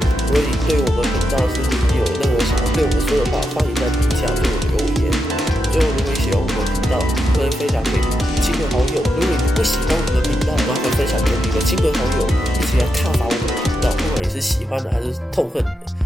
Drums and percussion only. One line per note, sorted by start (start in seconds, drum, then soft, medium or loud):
0.02 kick loud
0.02 closed hi-hat medium
0.02 ride medium
0.02 cabasa soft
0.11 ride soft
0.19 closed hi-hat medium
0.19 ride medium
0.19 high bongo medium
0.28 cabasa medium
0.36 snare loud
0.36 closed hi-hat medium
0.36 ride loud
0.36 high bongo medium
0.36 cabasa soft
0.45 closed hi-hat soft
0.53 kick medium
0.53 snare medium
0.53 closed hi-hat medium
0.53 ride medium
0.62 snare soft
0.62 high bongo medium
0.70 closed hi-hat medium
0.70 ride medium
0.70 cabasa soft
0.78 closed hi-hat soft
0.78 high bongo medium
0.87 kick loud
0.87 closed hi-hat medium
0.87 ride medium
1.04 snare loud
1.04 closed hi-hat medium
1.04 ride medium
1.04 high bongo medium
1.04 cabasa soft
1.21 closed hi-hat medium
1.21 ride medium
1.21 high bongo soft
1.30 cabasa medium
1.38 kick loud
1.38 closed hi-hat medium
1.38 ride medium
1.38 cabasa soft
1.47 high bongo medium
1.55 closed hi-hat medium
1.55 ride medium
1.64 high bongo medium
1.64 cabasa medium
1.72 snare loud
1.72 closed hi-hat medium
1.72 open hi-hat medium
1.72 cabasa soft
1.81 closed hi-hat soft
1.81 ride soft
1.89 kick medium
1.89 closed hi-hat medium
1.89 ride medium
1.89 high bongo medium
2.06 closed hi-hat medium
2.06 ride medium
2.06 high bongo medium
2.06 cabasa medium
2.15 closed hi-hat soft
2.23 kick loud
2.23 closed hi-hat medium
2.23 ride medium
2.23 cabasa soft
2.32 high bongo medium
2.40 snare loud
2.40 closed hi-hat medium
2.40 ride medium
2.40 cabasa soft
2.49 closed hi-hat soft
2.49 high bongo medium
2.58 closed hi-hat medium
2.58 ride medium
2.66 snare soft
2.66 cabasa medium
2.74 kick loud
2.74 closed hi-hat medium
2.74 ride medium
2.74 cabasa soft
2.83 ride soft
2.83 high bongo medium
2.91 closed hi-hat medium
2.91 ride medium
3.00 cabasa medium
3.09 snare loud
3.09 closed hi-hat medium
3.09 ride medium
3.09 high bongo medium
3.09 cabasa soft
3.17 closed hi-hat soft
3.25 kick medium
3.25 snare soft
3.25 closed hi-hat medium
3.25 ride medium
3.25 high bongo medium
3.34 snare soft
3.43 closed hi-hat medium
3.43 ride medium
3.43 cabasa medium
3.51 closed hi-hat soft
3.51 high bongo medium
3.60 kick loud
3.60 closed hi-hat medium
3.60 ride medium
3.68 high bongo medium
3.77 snare loud
3.77 closed hi-hat loud
3.77 ride medium
3.77 cabasa medium
3.94 closed hi-hat medium
3.94 ride medium
3.94 high bongo medium
4.02 cabasa medium
4.11 kick loud
4.11 closed hi-hat medium
4.11 ride medium
4.11 high bongo medium
4.11 cabasa soft
4.28 closed hi-hat medium
4.28 ride medium
4.36 high bongo medium
4.36 cabasa medium
4.45 snare loud
4.45 closed hi-hat medium
4.45 open hi-hat medium
4.45 cabasa medium
4.53 closed hi-hat soft
4.53 ride soft
4.53 high bongo soft
4.62 kick medium
4.62 closed hi-hat medium
4.62 ride medium
4.79 closed hi-hat loud
4.79 ride medium
4.79 high bongo medium
4.79 cabasa medium
4.88 closed hi-hat soft
4.96 kick loud
4.96 closed hi-hat medium
4.96 ride medium
4.96 high bongo medium
5.13 snare loud
5.13 closed hi-hat medium
5.13 ride medium
5.13 cabasa medium
5.21 high bongo medium
5.30 closed hi-hat medium
5.30 ride medium
5.39 snare loud
5.39 ride medium
5.39 high bongo medium
5.39 cabasa medium
5.47 kick loud
5.47 closed hi-hat medium
5.47 ride medium
5.47 cabasa medium
5.56 ride soft
5.64 closed hi-hat medium
5.64 ride medium
5.64 high bongo medium
5.73 cabasa medium
5.81 snare loud
5.81 closed hi-hat loud
5.81 ride medium
5.81 high bongo medium
5.81 cabasa medium
5.90 closed hi-hat soft
5.98 kick medium
5.98 snare soft
5.98 closed hi-hat medium
5.98 ride medium
6.07 snare soft
6.07 high bongo medium
6.15 closed hi-hat loud
6.15 ride medium
6.15 cabasa medium
6.23 closed hi-hat soft
6.23 high bongo soft
6.32 kick loud
6.32 closed hi-hat medium
6.32 ride medium
6.49 snare loud
6.49 closed hi-hat loud
6.49 ride medium
6.49 high bongo medium
6.49 cabasa medium
6.66 closed hi-hat medium
6.66 ride medium
6.66 high bongo medium
6.75 cabasa medium
6.83 kick loud
6.83 closed hi-hat loud
6.83 ride medium
6.83 cabasa soft
6.92 high bongo medium
6.92 cabasa soft
7.01 closed hi-hat medium
7.01 ride medium
7.09 high bongo medium
7.09 cabasa medium
7.18 snare loud
7.18 closed hi-hat loud
7.18 open hi-hat medium
7.18 cabasa soft
7.26 closed hi-hat soft
7.26 ride soft
7.34 kick medium
7.34 closed hi-hat medium
7.34 ride medium
7.34 high bongo medium
7.34 cabasa soft
7.51 closed hi-hat loud
7.51 ride medium
7.51 high bongo medium
7.51 cabasa medium
7.60 closed hi-hat soft
7.69 kick loud
7.69 closed hi-hat medium
7.69 ride medium
7.69 cabasa soft
7.77 high bongo medium
7.86 snare loud
7.86 closed hi-hat loud
7.86 ride medium
7.86 cabasa medium
7.94 kick medium
7.94 snare soft
7.94 closed hi-hat soft
7.94 high bongo medium
8.03 closed hi-hat medium
8.03 ride medium
8.03 cabasa soft
8.11 ride soft
8.11 cabasa medium
8.20 kick loud
8.20 closed hi-hat medium
8.20 crash medium
8.20 ride medium
8.20 cabasa soft
8.29 ride soft
8.29 high bongo soft
8.37 closed hi-hat medium
8.37 ride medium
8.46 cabasa medium
8.54 snare loud
8.54 closed hi-hat loud
8.54 ride medium
8.54 high bongo medium
8.54 cabasa soft
8.63 closed hi-hat soft
8.71 kick medium
8.71 snare medium
8.71 closed hi-hat medium
8.71 ride medium
8.71 high bongo medium
8.80 snare soft
8.88 closed hi-hat loud
8.88 ride medium
8.88 cabasa medium
8.96 closed hi-hat soft
8.96 high bongo medium
9.05 kick loud
9.05 closed hi-hat medium
9.05 ride medium
9.14 high bongo medium
9.22 snare loud
9.22 closed hi-hat loud
9.22 ride medium
9.22 cabasa medium
9.39 closed hi-hat medium
9.39 ride medium
9.39 high bongo medium
9.48 cabasa medium
9.56 kick loud
9.56 closed hi-hat medium
9.56 ride medium
9.56 high bongo medium
9.56 cabasa soft
9.73 closed hi-hat medium
9.73 ride medium
9.82 high bongo medium
9.82 cabasa medium
9.90 snare loud
9.90 closed hi-hat medium
9.90 open hi-hat medium
9.90 cabasa soft
9.98 closed hi-hat soft
9.98 ride soft
9.98 high bongo medium
10.07 kick medium
10.07 closed hi-hat medium
10.07 ride medium
10.24 closed hi-hat loud
10.24 ride medium
10.24 high bongo medium
10.24 cabasa soft
10.33 closed hi-hat soft
10.41 kick loud
10.41 closed hi-hat medium
10.41 ride medium
10.41 high bongo medium
10.58 snare loud
10.58 closed hi-hat loud
10.58 ride medium
10.58 cabasa medium
10.66 high bongo medium
10.75 closed hi-hat medium
10.75 ride medium
10.84 snare loud
10.84 ride medium
10.84 high bongo medium
10.84 cabasa medium
10.93 kick loud
10.93 closed hi-hat medium
10.93 ride medium
10.93 cabasa soft
11.01 ride soft
11.09 closed hi-hat medium
11.09 ride medium
11.09 high bongo medium
11.18 cabasa medium
11.27 snare loud
11.27 closed hi-hat medium
11.27 ride medium
11.27 high bongo medium
11.27 cabasa soft
11.35 closed hi-hat soft
11.44 kick medium
11.44 snare soft
11.44 closed hi-hat medium
11.44 ride medium
11.52 snare soft
11.52 high bongo medium
11.61 closed hi-hat medium
11.61 ride medium
11.61 cabasa soft
11.69 closed hi-hat soft
11.69 high bongo medium
11.78 kick loud
11.78 closed hi-hat medium
11.78 ride medium
11.95 snare loud
11.95 closed hi-hat loud
11.95 ride medium
11.95 high bongo medium
11.95 cabasa soft
12.12 closed hi-hat medium
12.12 ride medium
12.12 high bongo soft
12.21 cabasa medium
12.29 kick loud
12.29 closed hi-hat medium
12.29 ride medium
12.29 cabasa soft
12.38 high bongo medium
12.46 closed hi-hat medium
12.46 ride medium
12.55 high bongo medium
12.55 cabasa medium
12.63 snare loud
12.63 closed hi-hat medium
12.63 open hi-hat medium
12.63 cabasa soft
12.72 closed hi-hat soft
12.72 ride soft
12.80 kick medium
12.80 closed hi-hat medium
12.80 ride medium
12.80 high bongo medium
12.97 closed hi-hat medium
12.97 ride medium
12.97 high bongo medium
12.97 cabasa soft
13.06 closed hi-hat soft
13.14 kick loud
13.14 closed hi-hat medium
13.14 ride medium
13.14 cabasa soft
13.22 high bongo medium
13.31 snare loud
13.31 closed hi-hat medium
13.31 ride medium
13.31 cabasa soft
13.40 closed hi-hat soft
13.40 high bongo medium
13.48 closed hi-hat medium
13.48 ride medium
13.57 snare soft
13.57 cabasa medium
13.65 kick loud
13.65 closed hi-hat medium
13.65 ride medium
13.65 cabasa soft
13.74 ride soft
13.74 high bongo medium
13.82 closed hi-hat medium
13.82 ride medium
13.91 cabasa medium
13.99 snare loud
13.99 closed hi-hat medium
13.99 ride medium
13.99 high bongo medium
13.99 cabasa soft
14.08 closed hi-hat soft
14.16 kick medium
14.16 snare soft
14.16 closed hi-hat medium
14.16 ride medium
14.16 high bongo medium